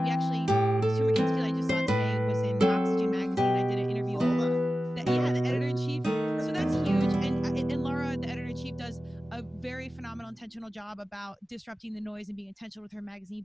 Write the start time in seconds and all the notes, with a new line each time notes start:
Already playing: E3 C4 G5
0.48 A2 G4
0.82 A4
1.18 E3 C4
1.69 C5
1.88 A2 B4
2.61 F#3 C4 A4
3.37 B2 G4
4.20 E3 B3
5.06 B2 F#4
6.04 D#3 A3 D#4
6.58 E2
6.73 B2
6.86 G3
7.01 B3
7.14 E4